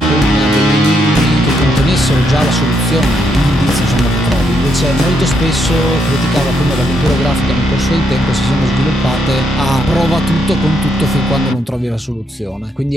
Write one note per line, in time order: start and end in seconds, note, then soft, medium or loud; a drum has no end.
0.00 0.18 D#2 loud
0.00 0.21 D#3 medium
0.00 0.22 A#3 loud
0.00 0.21 D#4 loud
0.22 1.11 G#2 medium
0.22 1.14 G#3 loud
0.22 1.14 D#4 loud
0.22 1.15 G#4 loud
0.22 kick loud
0.22 ride medium
0.53 ride loud
0.84 ride medium
1.15 1.44 A#1 loud
1.15 1.45 A#2 medium
1.15 1.46 F3 loud
1.15 1.46 A#3 loud
1.15 snare loud
1.15 ride loud
1.46 1.75 C2 loud
1.46 1.76 C3 medium
1.46 1.76 G3 loud
1.46 1.77 C4 loud
1.46 snare medium
1.62 floor tom medium
1.77 2.36 C1 medium
1.77 2.39 C2 medium
1.77 2.40 G2 loud
1.77 2.40 C3 loud
1.77 kick loud
1.77 crash medium
2.09 open hi-hat medium
2.40 3.00 A#1 loud
2.40 3.02 A#2 medium
2.40 3.02 F3 medium
2.40 3.03 A#3 medium
2.40 snare loud
2.40 open hi-hat medium
2.72 open hi-hat soft
3.02 3.32 C1 medium
3.02 3.33 C2 loud
3.02 3.34 G2 medium
3.02 3.34 C3 loud
3.02 kick loud
3.02 open hi-hat medium
3.35 3.64 F1 medium
3.35 3.66 F2 medium
3.35 3.66 C3 medium
3.35 3.66 F3 medium
3.35 kick loud
3.35 open hi-hat medium
3.67 3.97 C1 medium
3.67 3.98 C2 medium
3.67 3.99 G2 medium
3.67 3.99 C3 medium
3.67 snare loud
3.67 open hi-hat medium
3.99 4.29 A#1 medium
3.99 4.33 A#2 medium
3.99 4.32 F3 medium
3.99 4.34 A#3 loud
3.99 kick loud
3.99 open hi-hat medium
4.32 5.28 F1 medium
4.32 5.31 F2 medium
4.32 5.31 C3 medium
4.32 5.31 F3 loud
4.32 kick loud
4.32 open hi-hat medium
4.65 open hi-hat medium
4.97 snare loud
4.97 open hi-hat medium
5.31 5.63 C1 medium
5.31 5.64 C2 medium
5.31 5.65 G2 medium
5.31 5.65 C3 loud
5.31 kick loud
5.31 open hi-hat medium
5.65 6.31 A#1 medium
5.65 6.33 A#2 medium
5.65 6.34 F3 loud
5.65 6.35 A#3 medium
5.65 kick loud
5.65 open hi-hat medium
6.00 open hi-hat medium
6.19 snare soft
6.34 7.03 F1 medium
6.34 7.05 F2 medium
6.34 7.05 C3 medium
6.34 7.06 F3 medium
6.34 snare loud
6.34 open hi-hat medium
6.70 open hi-hat medium
7.06 11.44 C1 medium
7.06 11.47 C2 medium
7.06 11.48 G2 loud
7.06 11.49 C3 medium
7.06 snare medium
7.06 floor tom loud
7.06 crash medium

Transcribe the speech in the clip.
con degli enigmi che contenessero già la soluzione, degli indizi insomma che trovi. Invece molto spesso criticava come le avventure grafiche nel corso del tempo si siano sviluppate a prova tutto con tutto fin quando non trovi la soluzione, quindi